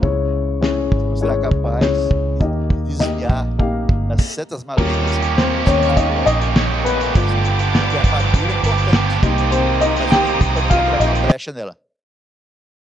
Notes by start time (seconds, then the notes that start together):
0.02 C#2 C#3 G#3 C#4 E4 C#5, kick
0.61 G#3 C#4 E4 C#5, snare
0.92 G#1, kick
1.21 G#3 C#4 E4 C#5
1.51 C#2, kick
1.81 G#3 C#4 E4 C#5, snare
2.11 C#2, kick
2.40 D#2 D#3 A#3 D#4 G4 D#5, kick
2.70 kick
2.99 A#3 D#4 G4 D#5, snare
3.29 A#1, kick
3.59 A#3 D#4 G4 F5, kick
3.89 G1, kick
4.19 kick, crash
4.77 D#2 D#3 G3 A#3 C#4 F4 G4 A#4 D#5 G5 C#6, kick, crash
4.93 closed hi-hat
5.07 closed hi-hat
5.22 A#3 C#4 G4, closed hi-hat
5.37 C4 C5, snare
5.67 D#2 D#3 A#3 C#4 G4 C#5, kick, closed hi-hat
5.83 closed hi-hat
5.88 F5
5.97 D#4 D#5, kick, closed hi-hat
6.26 A#1 D#3 A#3 C#4 D#4 G4 D#5, closed hi-hat
6.41 closed hi-hat
6.55 D#3 A#3 C#4 G4, snare
6.85 B3 B4, closed hi-hat
7.00 A#3 C#4 G4, closed hi-hat
7.15 G1 G2 D3 F3 A3 B3 D4 F4 G4 B4 F5 D6, kick, closed hi-hat
7.45 closed hi-hat
7.59 F3 B3 D4 G4, closed hi-hat
7.75 snare
7.90 closed hi-hat
8.04 G1 F3 B3 D4 G4, kick, closed hi-hat
8.19 closed hi-hat
8.34 kick, closed hi-hat
8.49 closed hi-hat
8.63 G1 F3 B3 D4 G4, closed hi-hat
8.78 closed hi-hat
8.92 F3 B3 D4 G4, snare
9.22 C2 C3 D#3 G3 A#3 C4 D#4 G4 C5 A#5 D#6, kick, closed hi-hat
9.38 closed hi-hat
9.51 C4 C5, closed hi-hat
9.81 D#4 D#5, closed hi-hat
9.96 A#3 C4 G4, closed hi-hat
10.10 G4 G5, snare
10.27 closed hi-hat
10.41 C2 D#3 A#3 C4 G4, kick, closed hi-hat
10.56 closed hi-hat
10.70 F4 F5, kick, closed hi-hat
10.99 A#1 D#3 A#3 C4 D#4 G4 D#5, closed hi-hat
11.15 closed hi-hat